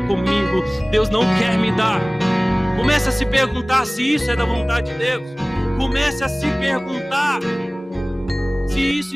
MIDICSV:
0, 0, Header, 1, 4, 480
1, 0, Start_track
1, 0, Key_signature, 6, "major"
1, 0, Tempo, 681818
1, 64, Time_signature, 4, 2, 24, 8
1, 6273, End_track
2, 0, Start_track
2, 0, Title_t, "Vibraphone"
2, 0, Program_c, 0, 11
2, 323, Note_on_c, 0, 71, 83
2, 531, Note_off_c, 0, 71, 0
2, 567, Note_on_c, 0, 75, 70
2, 907, Note_off_c, 0, 75, 0
2, 931, Note_on_c, 0, 73, 79
2, 1141, Note_off_c, 0, 73, 0
2, 2000, Note_on_c, 0, 71, 91
2, 2343, Note_off_c, 0, 71, 0
2, 2377, Note_on_c, 0, 68, 76
2, 2694, Note_off_c, 0, 68, 0
2, 2723, Note_on_c, 0, 70, 70
2, 2954, Note_off_c, 0, 70, 0
2, 2963, Note_on_c, 0, 71, 88
2, 3171, Note_off_c, 0, 71, 0
2, 3208, Note_on_c, 0, 75, 78
2, 3413, Note_off_c, 0, 75, 0
2, 4167, Note_on_c, 0, 70, 79
2, 4373, Note_off_c, 0, 70, 0
2, 4401, Note_on_c, 0, 75, 69
2, 4766, Note_off_c, 0, 75, 0
2, 4779, Note_on_c, 0, 73, 71
2, 4985, Note_off_c, 0, 73, 0
2, 5842, Note_on_c, 0, 70, 94
2, 6185, Note_off_c, 0, 70, 0
2, 6217, Note_on_c, 0, 70, 73
2, 6273, Note_off_c, 0, 70, 0
2, 6273, End_track
3, 0, Start_track
3, 0, Title_t, "Tine electric piano"
3, 0, Program_c, 1, 4
3, 0, Control_c, 1, 64, 127
3, 0, Note_on_c, 1, 54, 65
3, 0, Note_on_c, 1, 61, 56
3, 0, Note_on_c, 1, 65, 60
3, 0, Note_on_c, 1, 68, 56
3, 0, Note_on_c, 1, 70, 77
3, 43, Note_on_c, 1, 47, 83
3, 60, Note_on_c, 1, 56, 80
3, 72, Control_c, 1, 64, 0
3, 73, Note_off_c, 1, 54, 0
3, 73, Note_off_c, 1, 61, 0
3, 75, Note_off_c, 1, 65, 0
3, 76, Note_on_c, 1, 61, 67
3, 78, Note_off_c, 1, 70, 0
3, 80, Note_off_c, 1, 68, 0
3, 92, Note_on_c, 1, 73, 95
3, 121, Note_off_c, 1, 61, 0
3, 121, Note_on_c, 1, 63, 78
3, 176, Control_c, 1, 64, 127
3, 785, Note_off_c, 1, 47, 0
3, 793, Note_off_c, 1, 56, 0
3, 809, Note_off_c, 1, 73, 0
3, 824, Note_off_c, 1, 63, 0
3, 1240, Note_on_c, 1, 47, 70
3, 1259, Note_on_c, 1, 56, 68
3, 1276, Note_on_c, 1, 63, 68
3, 1292, Note_on_c, 1, 73, 88
3, 1807, Note_off_c, 1, 47, 0
3, 1816, Note_off_c, 1, 56, 0
3, 1825, Note_off_c, 1, 63, 0
3, 1833, Note_off_c, 1, 73, 0
3, 1962, Note_on_c, 1, 56, 81
3, 1978, Note_on_c, 1, 66, 77
3, 1993, Control_c, 1, 64, 0
3, 1996, Note_on_c, 1, 68, 73
3, 2013, Note_on_c, 1, 71, 86
3, 2102, Control_c, 1, 64, 127
3, 2704, Note_off_c, 1, 56, 0
3, 2712, Note_off_c, 1, 66, 0
3, 2721, Note_off_c, 1, 68, 0
3, 2730, Note_off_c, 1, 71, 0
3, 2924, Note_on_c, 1, 49, 83
3, 2941, Note_on_c, 1, 61, 78
3, 2954, Control_c, 1, 64, 0
3, 2958, Note_on_c, 1, 65, 79
3, 2975, Note_on_c, 1, 71, 92
3, 3067, Control_c, 1, 64, 127
3, 3131, Note_off_c, 1, 49, 0
3, 3140, Note_off_c, 1, 61, 0
3, 3148, Note_off_c, 1, 65, 0
3, 3157, Note_off_c, 1, 71, 0
3, 3163, Note_on_c, 1, 49, 65
3, 3180, Note_on_c, 1, 61, 57
3, 3198, Note_on_c, 1, 65, 56
3, 3212, Note_on_c, 1, 70, 58
3, 3249, Note_off_c, 1, 70, 0
3, 3259, Note_on_c, 1, 71, 74
3, 3728, Note_off_c, 1, 49, 0
3, 3737, Note_off_c, 1, 61, 0
3, 3746, Note_off_c, 1, 65, 0
3, 3777, Note_off_c, 1, 71, 0
3, 3883, Note_on_c, 1, 54, 85
3, 3901, Note_on_c, 1, 61, 73
3, 3913, Control_c, 1, 64, 0
3, 3917, Note_on_c, 1, 65, 82
3, 3934, Note_on_c, 1, 69, 77
3, 3970, Note_off_c, 1, 69, 0
3, 3980, Note_on_c, 1, 70, 104
3, 4046, Control_c, 1, 64, 127
3, 4625, Note_off_c, 1, 54, 0
3, 4634, Note_off_c, 1, 61, 0
3, 4642, Note_off_c, 1, 65, 0
3, 4673, Note_off_c, 1, 70, 0
3, 5085, Note_on_c, 1, 54, 70
3, 5101, Note_on_c, 1, 61, 63
3, 5119, Note_on_c, 1, 65, 59
3, 5135, Note_on_c, 1, 69, 62
3, 5170, Note_off_c, 1, 69, 0
3, 5181, Note_on_c, 1, 70, 76
3, 5473, Note_off_c, 1, 54, 0
3, 5480, Note_off_c, 1, 61, 0
3, 5489, Note_off_c, 1, 65, 0
3, 5520, Note_off_c, 1, 70, 0
3, 5563, Note_on_c, 1, 54, 80
3, 5581, Note_on_c, 1, 61, 72
3, 5596, Note_on_c, 1, 65, 69
3, 5615, Note_on_c, 1, 68, 86
3, 5762, Note_off_c, 1, 54, 0
3, 5772, Note_off_c, 1, 61, 0
3, 5779, Note_off_c, 1, 65, 0
3, 5789, Note_off_c, 1, 68, 0
3, 5805, Note_on_c, 1, 54, 73
3, 5823, Note_on_c, 1, 61, 66
3, 5839, Note_on_c, 1, 65, 68
3, 5856, Note_on_c, 1, 66, 67
3, 5891, Note_off_c, 1, 66, 0
3, 5901, Note_on_c, 1, 68, 81
3, 6273, Note_off_c, 1, 54, 0
3, 6273, Note_off_c, 1, 61, 0
3, 6273, Note_off_c, 1, 65, 0
3, 6273, Note_off_c, 1, 68, 0
3, 6273, End_track
4, 0, Start_track
4, 0, Title_t, "Upright bass"
4, 0, Program_c, 2, 32
4, 73, Note_on_c, 2, 35, 99
4, 402, Note_off_c, 2, 35, 0
4, 444, Note_on_c, 2, 37, 80
4, 536, Note_off_c, 2, 37, 0
4, 551, Note_on_c, 2, 30, 97
4, 762, Note_off_c, 2, 30, 0
4, 1746, Note_on_c, 2, 30, 89
4, 1959, Note_off_c, 2, 30, 0
4, 1986, Note_on_c, 2, 32, 99
4, 2318, Note_off_c, 2, 32, 0
4, 2361, Note_on_c, 2, 35, 97
4, 2454, Note_off_c, 2, 35, 0
4, 2468, Note_on_c, 2, 39, 84
4, 2680, Note_off_c, 2, 39, 0
4, 2948, Note_on_c, 2, 37, 101
4, 3375, Note_off_c, 2, 37, 0
4, 3801, Note_on_c, 2, 29, 100
4, 3895, Note_off_c, 2, 29, 0
4, 3911, Note_on_c, 2, 30, 97
4, 4241, Note_off_c, 2, 30, 0
4, 4284, Note_on_c, 2, 34, 75
4, 4376, Note_off_c, 2, 34, 0
4, 4388, Note_on_c, 2, 37, 88
4, 4601, Note_off_c, 2, 37, 0
4, 5591, Note_on_c, 2, 29, 83
4, 5802, Note_off_c, 2, 29, 0
4, 5829, Note_on_c, 2, 30, 104
4, 6160, Note_off_c, 2, 30, 0
4, 6273, End_track
0, 0, End_of_file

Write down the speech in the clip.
comigo, Deus não quer me dar. Comece a se perguntar se isso é da vontade de Deus. Comece a se perguntar se isso